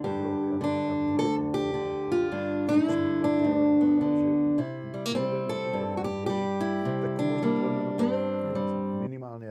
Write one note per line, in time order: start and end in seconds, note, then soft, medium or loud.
0.00 0.60 D3 medium
0.00 0.63 G4 soft
0.04 1.18 G2 medium
0.61 1.73 D3 medium
0.61 1.18 D4 medium
1.19 2.32 D2 medium
1.19 1.35 A4 loud
1.54 2.31 G4 loud
1.74 2.87 D3 medium
2.12 2.67 F4 medium
2.31 3.45 G2 medium
2.31 2.88 D4 soft
2.69 2.89 D#4 medium
2.88 4.00 D3 medium
2.88 3.23 D4 soft
2.88 3.43 E4 medium
3.24 3.56 D4 medium
3.43 4.58 D2 medium
3.43 3.56 D#4 medium
3.56 3.81 D4 medium
3.81 4.56 B3 soft
4.01 4.58 D3 medium
4.58 5.72 C3 medium
4.58 6.59 E4 soft
4.94 5.06 G3 soft
5.06 5.14 A#3 soft
5.15 6.29 G3 medium
5.15 6.06 C4 medium
5.49 5.97 A4 loud
5.73 6.83 G2 medium
5.97 6.04 F#4 medium
6.04 6.25 G4 medium
6.26 7.42 G3 medium
6.26 7.18 G4 medium
6.60 7.75 E4 medium
6.85 7.98 C3 medium
7.19 8.54 D4 loud
7.42 8.55 G3 medium
7.42 7.99 A#3 soft
7.98 9.07 G2 medium
7.98 9.07 C4 medium
8.55 9.07 G3 medium